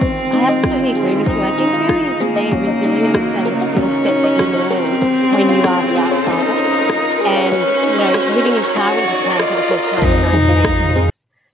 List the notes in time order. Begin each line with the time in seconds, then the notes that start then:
Already playing: C4, riser
0.01 D#3 G#3 C4 D#4 F4, kick, shaker
0.32 C4 D#4, shaker
0.48 D#5, shaker
0.64 F4, kick, cross-stick, shaker
0.80 D#4
0.95 G#4, shaker
1.11 shaker
1.26 C4 D#4, kick, shaker
1.57 D#4 G#4, shaker
1.73 F4, shaker
1.89 D#4 F4, kick, cross-stick, shaker
2.20 A#3 C4 G#4, shaker
2.36 D#5, shaker
2.51 C#3 F#3 C#4 D#4 F#4, kick, shaker
2.67 D#4
2.83 D#4, shaker
2.99 shaker
3.14 F#4, kick, cross-stick, shaker
3.45 A#4, shaker
3.61 F#4, shaker
3.76 C#4 D#4, kick, shaker
4.08 C#4 D#4, shaker
4.23 D#5, shaker
4.39 F#4, kick, cross-stick, shaker
4.55 D#4
4.70 C4 A#4, shaker
4.86 shaker
5.01 C#3 C4 F4 C5, kick, shaker
5.32 C#4 G#4, shaker
5.48 F4, shaker
5.64 C#4 F4, kick, cross-stick, shaker
5.96 C4 G#4, shaker
6.11 C#5, shaker
6.27 C4 D#4 F4, kick, shaker
6.43 C#4
6.58 C#4, shaker
6.74 shaker
6.89 F4, kick, cross-stick, shaker
7.20 C#4 G#4, shaker
7.36 F4, shaker
7.51 D#3 F#3 C#4 D#4, kick, shaker
7.83 C#4 D#4, shaker
7.99 D#5, shaker
8.14 F#4, kick, cross-stick, shaker
8.29 D#4
8.46 A#4, shaker
8.61 shaker
8.77 C#4 F#4, kick, shaker
9.08 D#4 F#4, shaker
9.24 C#4, shaker
9.39 F4 A#4 D#5, kick, cross-stick, shaker
9.55 A#4
9.70 A#4 C#5, shaker
9.86 A#4, shaker
10.02 F2 D#3 G#3 C4 D#4 F4, kick, crash, shaker
10.33 D#4 G#4, mid tom, shaker
10.49 F4, shaker
10.64 D#4 F4, kick, cross-stick, shaker
10.80 mid tom
10.95 C4 G#4, shaker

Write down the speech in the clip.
I absolutely agree with you. I think there is a resilience and a skill set that you learn when you are the outsider. And, you know, living in Japan, I went to Japan for the first time in 1986.